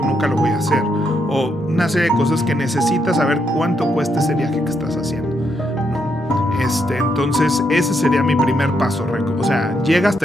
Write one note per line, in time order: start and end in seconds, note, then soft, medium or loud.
0.00 2.09 G#2 medium
0.00 2.08 G#2 medium
0.00 2.08 D#3 medium
0.00 2.10 A#3 medium
0.00 0.39 G5 medium
0.37 1.73 D#3 soft
0.37 0.67 G#5 medium
0.67 0.74 C6 medium
0.72 1.76 G#3 soft
0.72 1.08 A#5 medium
1.06 2.09 A#3 medium
1.06 1.81 C6 medium
1.77 2.11 G#3 soft
2.09 6.25 A#2 medium
2.09 4.14 A#2 medium
2.09 4.16 F3 medium
2.09 4.16 D4 medium
2.09 2.81 A#5 medium
2.46 3.80 F3 soft
2.78 3.83 A#3 medium
2.78 3.14 G#5 medium
3.13 4.15 D4 medium
3.13 3.29 G5 medium
3.48 3.84 G5 medium
3.82 4.18 A#3 soft
3.82 4.18 F5 medium
4.17 6.27 D#2 medium
4.17 6.26 D#3 medium
4.17 6.27 G3 medium
4.17 5.90 G5 medium
4.53 5.91 A#3 soft
4.88 5.93 D#4 soft
5.24 6.26 G4 soft
5.59 5.76 D#5 medium
5.77 5.93 G5 medium
5.95 6.29 D#4 soft
5.95 6.27 A#5 medium
6.29 10.18 G2 medium
6.29 8.35 G2 medium
6.29 8.37 D3 medium
6.29 8.37 B3 medium
6.29 6.66 B5 medium
6.64 7.34 B3 soft
6.64 7.01 C6 medium
7.00 7.68 D4 soft
7.00 7.36 D6 medium
7.34 8.03 B3 medium
7.34 8.00 B5 medium
7.70 8.37 D4 medium
8.04 8.38 B3 soft
8.04 8.40 B5 medium
8.39 10.18 G2 medium
8.39 10.18 D#3 medium
8.39 10.18 A#3 medium
8.39 9.38 A#5 medium
8.73 9.40 G3 soft
9.08 9.74 A#3 medium
9.42 10.08 G3 soft
9.42 10.15 G5 medium
9.75 10.18 A#3 soft
10.10 10.18 G3 soft